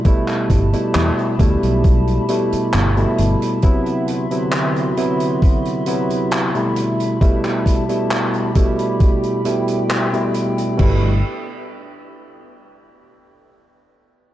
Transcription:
Already playing: ambient pad G4 E5 A5 B5
0.05 tine electric piano B2 G3 A3 E4, kick, closed hi-hat
0.28 clap, closed hi-hat
0.50 fretless electric bass G1, kick, closed hi-hat
0.73 tine electric piano B2 G3 A3 E4, muted fretless electric bass stroke, closed hi-hat
0.94 fretless electric bass E2, clap, closed hi-hat
1.19 closed hi-hat
1.39 fretless electric bass D2, tine electric piano B2 G3 A3 E4, kick, closed hi-hat
1.63 fretless electric bass B1, closed hi-hat
1.84 kick, closed hi-hat
2.07 closed hi-hat
2.28 tine electric piano B2 G3 A3 E4, closed hi-hat
2.52 muted fretless electric bass stroke, closed hi-hat
2.73 fretless electric bass G1, clap, closed hi-hat
2.96 tine electric piano B2 G3 A3 E4, closed hi-hat
3.18 fretless electric bass G1, closed hi-hat
3.42 closed hi-hat
3.62 tine electric piano C3 F#3 B3 E4, ambient pad D3 F#4 C6, kick, closed hi-hat
3.86 closed hi-hat
4.08 closed hi-hat
4.30 tine electric piano C3 F#3 B3 E4, closed hi-hat
4.52 clap, closed hi-hat
4.76 closed hi-hat
4.97 tine electric piano C3 F#3 B3 E4, closed hi-hat
5.20 closed hi-hat
5.42 kick, closed hi-hat
5.65 closed hi-hat
5.86 tine electric piano C3 F#3 B3 E4, closed hi-hat
6.10 closed hi-hat
6.31 clap, closed hi-hat
6.54 tine electric piano B2 G3 A3 E4, closed hi-hat
6.76 ambient pad G4 A5, closed hi-hat
7.00 closed hi-hat
7.20 tine electric piano B2 G3 A3 E4, kick, closed hi-hat
7.44 clap, closed hi-hat
7.66 kick, closed hi-hat
7.88 tine electric piano B2 G3 A3 E4, closed hi-hat
8.11 clap, closed hi-hat
8.34 closed hi-hat
8.55 tine electric piano B2 G3 A3 E4, ambient pad G5, kick, closed hi-hat
8.79 closed hi-hat
9.00 kick, closed hi-hat
9.23 closed hi-hat
9.45 tine electric piano B2 G3 A3 E4, closed hi-hat
9.68 closed hi-hat
9.90 clap, closed hi-hat
10.12 tine electric piano B2 G3 A3 E4, closed hi-hat
10.34 closed hi-hat
10.58 closed hi-hat
10.77 fretless electric bass G1, tine electric piano B2 G3 A3, kick, crash
10.82 tine electric piano E4

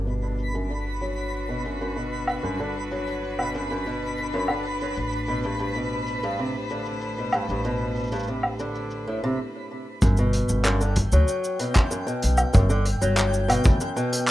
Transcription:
Already playing: upright bass G1, synth texture B5
0.06 steel-string acoustic guitar B2, string quartet D4, cabasa
0.38 cabasa
0.54 steel-string acoustic guitar F#2, cabasa
0.69 steel-string acoustic guitar D3, string quartet B4, cabasa
0.74 string quartet F#4
1.01 steel-string acoustic guitar F#3, cabasa
1.17 cabasa
1.33 cabasa
1.49 steel-string acoustic guitar B2
1.65 steel-string acoustic guitar F#2, cabasa
1.81 steel-string acoustic guitar F#2, cabasa
1.96 steel-string acoustic guitar B2, cabasa
2.27 cabasa, low woodblock
2.43 upright bass G1, steel-string acoustic guitar F#2, cabasa
2.60 steel-string acoustic guitar D3, cabasa
2.91 steel-string acoustic guitar F#3, cabasa
3.07 cabasa
3.24 cabasa
3.39 steel-string acoustic guitar B2, low woodblock
3.54 steel-string acoustic guitar F#2, cabasa
3.70 steel-string acoustic guitar F#2, cabasa
3.86 steel-string acoustic guitar B2, cabasa
4.18 cabasa
4.33 steel-string acoustic guitar F#2, cabasa
4.48 steel-string acoustic guitar D3, low woodblock
4.65 cabasa
4.81 steel-string acoustic guitar F#3, cabasa
4.96 upright bass A1, string quartet A2, cabasa
5.12 cabasa
5.28 steel-string acoustic guitar B2
5.43 steel-string acoustic guitar G2, cabasa
5.59 steel-string acoustic guitar G2, string quartet C5, cabasa
5.75 steel-string acoustic guitar B2, cabasa
6.06 cabasa
6.23 steel-string acoustic guitar G2, cabasa
6.38 steel-string acoustic guitar C3, cabasa
6.70 steel-string acoustic guitar D3, cabasa
6.85 cabasa
7.01 cabasa
7.18 steel-string acoustic guitar B2
7.32 steel-string acoustic guitar G2, cabasa, low woodblock
7.49 upright bass A1, steel-string acoustic guitar G2, cabasa
7.64 steel-string acoustic guitar B2, cabasa
7.95 cabasa
7.99 cabasa
8.03 cabasa
8.07 cabasa
8.11 steel-string acoustic guitar G2, cabasa
8.15 cabasa
8.19 cabasa
8.23 cabasa
8.27 steel-string acoustic guitar C3, cabasa
8.43 low woodblock
8.59 steel-string acoustic guitar D3, cabasa
8.75 cabasa
8.91 cabasa
9.07 steel-string acoustic guitar A2
9.24 steel-string acoustic guitar C3
10.02 upright bass G1, steel-string acoustic guitar F#2, synth texture G5, kick, cabasa
10.17 steel-string acoustic guitar B2, cabasa
10.33 closed hi-hat
10.49 upright bass G1, cabasa
10.65 steel-string acoustic guitar F#2, clap, cabasa
10.81 steel-string acoustic guitar D3, cabasa
10.96 kick, closed hi-hat
11.12 upright bass D2, steel-string acoustic guitar F#3, cabasa
11.28 cabasa
11.44 cabasa
11.59 steel-string acoustic guitar B2, closed hi-hat
11.75 steel-string acoustic guitar F#2, kick, clap, cabasa
11.91 steel-string acoustic guitar F#2, cabasa
12.07 steel-string acoustic guitar B2, cabasa
12.22 upright bass B1, closed hi-hat
12.37 cabasa, low woodblock
12.53 upright bass G1, steel-string acoustic guitar F#2, kick, cabasa
12.70 steel-string acoustic guitar D3, cabasa
12.85 closed hi-hat
13.02 upright bass G1, steel-string acoustic guitar F#3, cabasa
13.17 clap, cabasa
13.33 cabasa
13.48 steel-string acoustic guitar B2, closed hi-hat, low woodblock
13.64 upright bass D2, steel-string acoustic guitar F#2, kick, cabasa
13.81 steel-string acoustic guitar F#2, cabasa
13.96 steel-string acoustic guitar B2, cabasa
14.12 closed hi-hat

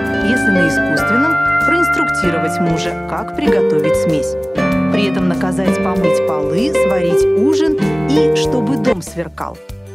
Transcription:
Already playing: nylon-string guitar A2 G3 C#4 E5, oboe G5
0.14 nylon-string guitar D5
0.55 nylon-string guitar C#5
0.77 nylon-string guitar E5
0.97 nylon-string guitar D3 D5, oboe F5
2.24 nylon-string guitar F3 D4 D5
2.66 nylon-string guitar A4
3.45 nylon-string guitar G2 G3 D4 A#4
3.84 nylon-string guitar C5
4.55 nylon-string guitar D3 F#3 C4 D5
4.94 nylon-string guitar D#5
5.65 nylon-string guitar G2 G3 A#3 D5
6.04 nylon-string guitar C5
6.75 nylon-string guitar C5
7.10 nylon-string guitar G4
7.78 nylon-string guitar D#3 G3 A#3 A4
8.16 nylon-string guitar A#4
8.84 nylon-string guitar A#2 G#3 A#3 C5

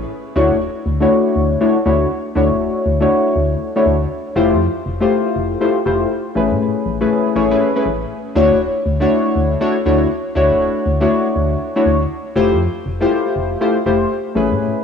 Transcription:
0.35 fm bass D2, synth stab A3 D4 E4 F#4 C#5
0.51 fm bass D1
0.86 fm bass D2
1.00 synth stab A3 D4 E4 F#4 C#5
1.36 fm bass D2
1.61 synth stab A3 D4 E4 F#4 C#5
1.86 fm bass D2, synth stab A3 D4 E4 F#4 C#5
2.35 fm bass D2, synth stab A3 D4 E4 F#4 C#5
2.51 fm bass D1
2.86 fm bass D2
3.00 synth stab A3 D4 E4 F#4 C#5
3.36 fm bass D2
3.76 synth stab A3 D4 E4 F#4 C#5
3.86 fm bass D2
4.35 fm bass F1, synth stab A3 E4 F4 G4 C5
4.51 fm bass F2
4.86 fm bass F1
5.00 synth stab A3 E4 F4 G4 C5
5.36 fm bass F1
5.61 synth stab A3 E4 F4 G4 C5
5.86 fm bass F1, synth stab A3 E4 F4 G4 C5
6.35 fm bass A1, synth stab A3 C#4 E4 G#4 B4
6.51 fm bass A2
6.86 fm bass A1
7.01 synth stab A3 C#4 E4 G#4 B4
7.36 fm bass A1, synth stab A3 C#4 E4 G#4 C#5
7.51 synth stab A3 C#4 E4 G#4 B4
7.76 synth stab A3 C#4 E4 G#4 B4
7.86 fm bass A1
8.36 fm bass D2, synth stab A3 D4 E4 F#4 C#5
8.51 fm bass D1
8.86 fm bass D2
9.00 synth stab A3 D4 E4 F#4 C#5
9.36 fm bass D2
9.61 synth stab A3 D4 E4 F#4 C#5
9.85 fm bass D2, synth stab A3 D4 E4 F#4 C#5
10.35 fm bass D2, synth stab A3 D4 E4 F#4 C#5
10.51 fm bass D1
10.86 fm bass D2
11.00 synth stab A3 D4 E4 F#4 C#5
11.36 fm bass D2
11.76 synth stab A3 D4 E4 F#4 C#5
11.86 fm bass D2
12.35 fm bass F1, synth stab A3 E4 F4 G4 C5
12.51 fm bass F2
12.86 fm bass F1
13.00 synth stab A3 E4 F4 G4 C5
13.36 fm bass F1
13.61 synth stab A3 E4 F4 G4 C5
13.86 fm bass F1, synth stab A3 E4 F4 G4 C5
14.35 fm bass A1, synth stab A3 C#4 E4 G#4 B4
14.51 fm bass A2

